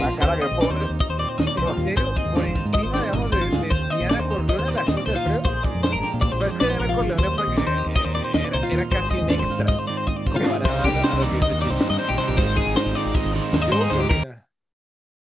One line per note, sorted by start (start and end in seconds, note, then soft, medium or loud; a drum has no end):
0.00 0.10 A#1 medium
0.00 0.23 A#2 medium
0.00 0.21 F3 medium
0.00 0.24 G#3 medium
0.00 0.21 D4 medium
0.00 0.13 F4 medium
0.00 0.23 F4 soft
0.04 snare soft
0.04 closed hi-hat medium
0.22 1.37 D#2 medium
0.22 0.38 D#2 loud
0.22 0.79 G4 medium
0.22 0.41 C5 medium
0.22 kick loud
0.22 closed hi-hat medium
0.42 1.19 C4 medium
0.42 0.61 D#5 medium
0.42 closed hi-hat medium
0.51 0.66 A#1 medium
0.61 1.00 D#4 medium
0.61 0.71 D5 medium
0.61 snare loud
0.61 closed hi-hat medium
0.70 0.86 D#2 medium
0.70 0.90 C5 medium
0.80 2.53 D#3 medium
0.80 1.95 G4 medium
0.80 snare soft
0.80 closed hi-hat medium
0.90 0.98 D#2 medium
1.00 2.35 D#4 medium
1.00 1.10 D#5 medium
1.00 kick loud
1.00 closed hi-hat medium
1.09 1.24 D#2 medium
1.09 1.19 C5 medium
1.19 1.97 A#2 medium
1.19 2.16 C4 medium
1.19 1.29 D5 medium
1.19 closed hi-hat medium
1.29 1.38 C5 medium
1.38 1.57 D#2 medium
1.38 1.46 D#2 medium
1.38 1.47 D#5 medium
1.38 snare loud
1.38 closed hi-hat medium
1.47 1.57 D5 medium
1.57 1.65 C2 medium
1.57 1.76 F2 medium
1.57 1.68 C5 medium
1.57 closed hi-hat medium
1.67 1.87 F4 medium
1.76 1.85 D#2 medium
1.76 1.95 G2 medium
1.76 closed hi-hat medium
1.95 2.12 G#1 loud
1.95 3.51 G#2 medium
1.95 2.55 G#4 medium
1.95 2.16 C5 medium
1.95 kick loud
1.95 closed hi-hat medium
2.16 2.92 C4 medium
2.16 2.35 D#5 medium
2.16 kick medium
2.16 closed hi-hat medium
2.25 2.48 D#2 medium
2.35 2.55 F4 medium
2.35 2.45 D5 medium
2.35 snare loud
2.35 closed hi-hat medium
2.45 2.53 F1 medium
2.45 2.65 C5 medium
2.55 2.92 D#3 medium
2.55 2.73 F4 medium
2.55 kick medium
2.65 2.80 G#2 medium
2.74 3.31 F4 medium
2.74 2.83 D#5 medium
2.74 kick loud
2.83 2.99 G#1 medium
2.83 2.93 C5 medium
2.93 3.68 D#3 medium
2.93 3.68 C4 soft
2.93 3.04 D5 medium
2.93 snare medium
3.04 3.13 C5 medium
3.13 3.28 G#1 medium
3.13 3.22 D#5 medium
3.13 mid tom medium
3.22 3.32 D5 medium
3.32 3.47 G#1 medium
3.32 3.69 F4 medium
3.32 3.42 C5 medium
3.32 kick medium
3.41 3.61 F4 medium
3.52 3.59 D2 medium
3.52 3.69 G#2 medium
3.52 3.69 G#4 medium
3.52 snare medium
3.70 3.86 D#2 medium
3.70 5.26 D#2 medium
3.70 3.82 F4 medium
3.70 3.90 C5 medium
3.70 kick loud
3.70 closed hi-hat medium
3.82 4.29 G4 medium
3.90 4.48 C4 medium
3.90 4.09 D#5 medium
3.90 closed hi-hat medium
4.00 4.15 A#1 medium
4.09 4.49 D#4 medium
4.09 4.19 D5 medium
4.09 snare loud
4.09 closed hi-hat medium
4.19 4.34 D#2 medium
4.19 4.39 C5 medium
4.30 5.46 D#3 medium
4.30 5.26 G4 medium
4.30 closed hi-hat medium
4.38 4.46 D#2 medium
4.49 4.60 C4 medium
4.49 4.58 D#5 medium
4.49 kick loud
4.49 closed hi-hat medium
4.59 4.73 D#2 medium
4.59 5.07 D#4 medium
4.59 4.68 C5 medium
4.68 5.45 A#2 medium
4.68 5.06 C4 medium
4.68 4.77 D5 medium
4.68 closed hi-hat medium
4.78 4.87 C5 medium
4.87 4.95 D#2 medium
4.87 4.97 D#5 medium
4.87 snare loud
4.87 closed hi-hat medium
4.97 5.05 D5 medium
5.06 5.14 C2 medium
5.06 5.17 C4 medium
5.06 5.16 C5 medium
5.06 closed hi-hat medium
5.16 5.45 D#4 soft
5.16 5.35 F4 medium
5.25 5.33 D#2 medium
5.25 5.45 D#2 medium
5.25 5.46 F4 medium
5.25 closed hi-hat medium
5.45 5.60 A#1 loud
5.45 6.42 A#2 medium
5.45 6.03 G#4 medium
5.45 5.63 C5 medium
5.45 kick loud
5.45 closed hi-hat medium
5.63 6.42 G#3 medium
5.63 5.83 D5 medium
5.63 kick medium
5.63 closed hi-hat medium
5.75 5.96 F2 medium
5.83 6.23 D4 medium
5.83 5.93 C5 medium
5.83 snare loud
5.83 closed hi-hat medium
5.92 6.01 G#1 medium
5.92 6.12 A#4 medium
6.03 7.16 F3 medium
6.03 7.16 G4 medium
6.03 snare soft
6.03 closed hi-hat medium
6.14 6.28 A#2 medium
6.21 6.33 C4 medium
6.21 6.32 D5 medium
6.21 kick loud
6.21 closed hi-hat medium
6.32 6.47 A#1 medium
6.32 7.19 D4 medium
6.32 6.41 C5 medium
6.41 7.17 F2 medium
6.41 7.19 G#3 medium
6.41 6.50 D5 medium
6.41 closed hi-hat medium
6.50 6.60 C5 medium
6.60 6.76 A#1 medium
6.60 6.80 A#2 medium
6.60 6.69 D5 medium
6.60 snare loud
6.60 closed hi-hat medium
6.70 6.80 C5 medium
6.80 6.94 A#1 medium
6.80 7.00 C3 medium
6.80 6.89 A#4 medium
6.80 closed hi-hat medium
6.89 7.08 F4 medium
6.99 7.07 G#1 medium
6.99 7.19 D3 medium
6.99 closed hi-hat medium
7.18 7.33 D#2 loud
7.18 8.71 D#2 medium
7.18 7.77 G4 medium
7.18 7.38 C5 medium
7.18 kick loud
7.18 closed hi-hat medium
7.38 8.14 C4 medium
7.38 7.57 D#5 medium
7.38 closed hi-hat medium
7.47 7.62 A#1 medium
7.57 7.96 D#4 medium
7.57 7.66 D5 medium
7.57 snare loud
7.57 closed hi-hat medium
7.67 7.81 D#2 medium
7.67 7.86 C5 medium
7.76 8.91 D#3 medium
7.76 8.72 G4 medium
7.76 closed hi-hat medium
7.86 7.93 D#2 loud
7.96 8.54 D#4 medium
7.96 8.05 D#5 medium
7.96 kick loud
7.96 closed hi-hat medium
8.05 8.20 D#2 medium
8.05 8.14 C5 medium
8.14 8.91 A#2 medium
8.14 8.92 C4 medium
8.14 8.24 D5 medium
8.14 closed hi-hat medium
8.24 8.34 C5 medium
8.34 8.42 D#2 medium
8.34 8.45 D#5 medium
8.34 snare loud
8.34 closed hi-hat medium
8.45 8.53 D5 medium
8.53 8.61 C2 medium
8.53 8.93 D#4 medium
8.53 8.63 C5 medium
8.53 closed hi-hat medium
8.63 8.82 F4 medium
8.72 8.79 D#2 medium
8.72 8.90 D#2 medium
8.72 8.92 F4 medium
8.72 closed hi-hat medium
8.91 9.07 G#1 loud
8.91 10.45 G#2 medium
8.91 9.49 D#3 medium
8.91 9.11 C4 medium
8.91 9.29 F4 medium
8.91 9.50 G#4 medium
8.91 9.10 C5 medium
8.91 kick loud
8.91 closed hi-hat medium
9.11 9.88 C4 medium
9.11 9.29 D#5 medium
9.11 kick medium
9.11 closed hi-hat medium
9.21 9.42 D#2 medium
9.30 9.49 F4 medium
9.30 9.39 D5 medium
9.30 snare loud
9.30 closed hi-hat medium
9.39 9.48 F1 medium
9.39 9.59 C5 medium
9.49 9.87 D#3 medium
9.49 9.69 F4 medium
9.49 snare soft
9.49 closed hi-hat medium
9.59 9.74 G#2 medium
9.68 10.25 F4 medium
9.68 9.79 D#5 medium
9.68 kick loud
9.68 closed hi-hat medium
9.79 9.87 C5 medium
9.87 10.63 D#3 medium
9.87 10.63 C4 medium
9.87 9.97 D5 medium
9.97 10.07 C5 medium
10.07 10.16 D#5 medium
10.07 kick medium
10.16 10.26 D5 medium
10.26 10.63 F4 medium
10.26 10.36 C5 medium
10.26 kick medium
10.36 10.55 F4 medium
10.46 10.63 G#2 medium
10.46 10.63 G#4 medium
10.46 snare medium
10.65 10.80 C2 loud
10.65 11.22 C3 medium
10.65 11.02 C3 medium
10.65 11.03 G3 medium
10.65 10.86 C4 medium
10.65 10.85 D4 loud
10.65 10.83 D#4 loud
10.65 10.84 C5 medium
10.65 kick loud
10.65 crash loud
10.84 11.05 C4 medium
10.84 11.04 D4 medium
10.84 11.06 D#4 medium
10.84 11.03 G4 medium
10.84 11.60 G4 medium
10.84 kick medium
10.84 closed hi-hat medium
10.94 11.01 C2 medium
11.03 11.42 C3 medium
11.03 11.42 G3 loud
11.03 11.25 C4 medium
11.03 11.23 D4 loud
11.03 11.22 D#4 loud
11.03 11.22 C5 medium
11.03 snare loud
11.03 closed hi-hat loud
11.13 11.27 C2 medium
11.22 12.95 D#3 medium
11.22 12.36 A#3 medium
11.22 11.61 C4 medium
11.22 11.60 D4 medium
11.22 11.59 D#4 medium
11.22 11.41 D5 medium
11.22 closed hi-hat medium
11.32 11.46 D#2 medium
11.42 11.61 D#5 medium
11.42 kick loud
11.42 closed hi-hat medium
11.51 11.66 D#2 medium
11.59 12.18 G2 medium
11.59 11.79 C4 medium
11.59 11.79 D4 medium
11.59 11.82 D#4 medium
11.59 12.35 G4 medium
11.59 11.70 D5 medium
11.59 closed hi-hat medium
11.70 11.77 C2 medium
11.70 11.89 C5 medium
11.79 12.18 G3 medium
11.79 12.19 C4 medium
11.79 12.19 D4 medium
11.79 12.21 D#4 medium
11.79 snare loud
11.79 closed hi-hat medium
11.90 11.97 G2 medium
11.90 11.98 D#5 medium
11.99 12.16 D4 medium
11.99 12.08 C5 medium
11.99 closed hi-hat medium
12.09 12.17 A#1 medium
12.09 12.18 G4 medium
12.17 12.34 C3 medium
12.17 12.36 C3 medium
12.17 12.37 G3 loud
12.17 12.37 C4 medium
12.17 12.35 D4 medium
12.17 12.37 D4 loud
12.17 12.28 C5 medium
12.17 closed hi-hat medium
12.21 12.39 D#4 loud
12.27 12.36 A#1 medium
12.27 12.37 G4 medium
12.37 12.60 G#1 loud
12.37 12.73 G#2 medium
12.37 13.90 G#2 medium
12.37 12.74 D#3 loud
12.37 12.57 G#3 loud
12.37 12.56 C4 loud
12.37 12.55 D#4 loud
12.37 12.76 F4 medium
12.37 12.56 C5 medium
12.37 kick loud
12.37 closed hi-hat loud
12.55 12.75 G#3 medium
12.55 12.76 C4 medium
12.55 12.78 D#4 medium
12.55 13.33 G#4 medium
12.55 12.76 G#4 medium
12.55 kick medium
12.55 closed hi-hat medium
12.67 12.74 G#1 medium
12.75 13.13 G#2 medium
12.75 13.14 D#3 medium
12.75 12.96 G#3 loud
12.75 12.94 C4 loud
12.75 12.93 D#4 loud
12.75 13.14 F4 medium
12.75 12.95 C5 medium
12.75 snare loud
12.75 closed hi-hat loud
12.86 12.93 G#1 medium
12.93 13.35 D#3 medium
12.93 13.34 G#3 medium
12.93 13.33 C4 medium
12.93 14.08 C4 medium
12.93 13.32 D#4 medium
12.93 13.14 D5 medium
12.93 closed hi-hat medium
13.06 13.13 G#1 medium
13.14 13.36 F4 medium
13.14 13.33 D#5 medium
13.14 kick loud
13.14 closed hi-hat medium
13.25 13.39 G#1 medium
13.32 14.08 D#3 medium
13.32 13.52 G#3 medium
13.32 13.53 C4 medium
13.32 13.54 D#4 medium
13.32 13.74 F4 medium
13.32 13.43 D5 medium
13.32 snare soft
13.32 closed hi-hat medium
13.43 13.62 C5 medium
13.52 13.67 D#2 loud
13.52 13.90 D#3 medium
13.52 13.91 G#3 medium
13.52 13.91 C4 medium
13.52 13.93 D#4 loud
13.52 snare loud
13.52 closed hi-hat loud
13.62 13.71 D#5 medium
13.72 13.86 G#2 loud
13.72 13.93 F4 medium
13.72 13.81 C5 medium
13.72 snare soft
13.72 closed hi-hat medium
13.81 13.90 G#4 medium
13.90 14.05 D2 medium
13.90 14.08 G#2 loud
13.90 14.08 G#2 medium
13.90 14.09 D#3 loud
13.90 14.09 G#3 loud
13.90 14.10 C4 loud
13.90 14.12 D#4 loud
13.90 14.12 F4 medium
13.90 14.00 C5 medium
13.90 snare soft
13.90 closed hi-hat medium
14.00 14.09 G4 medium
14.09 14.24 D#2 medium
14.09 14.24 D#2 loud
14.09 14.24 D#2 medium
14.09 14.24 A#2 loud
14.09 14.24 D#3 loud
14.09 14.24 G3 loud
14.09 14.24 A#3 loud
14.09 14.24 D#4 loud
14.09 14.24 G4 medium
14.09 14.24 A#4 medium
14.09 kick loud
14.09 closed hi-hat loud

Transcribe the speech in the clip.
La cara que pone. ¿En serio? ¿Por encima, digamos, de, de, Diana Corleone, la esposa de Fredo? Pues es que Diana Corleone fue, eh, eh, era, era casi un extra comparado a, lo, a lo que hizo Chichi. ¿Yo qué opinas?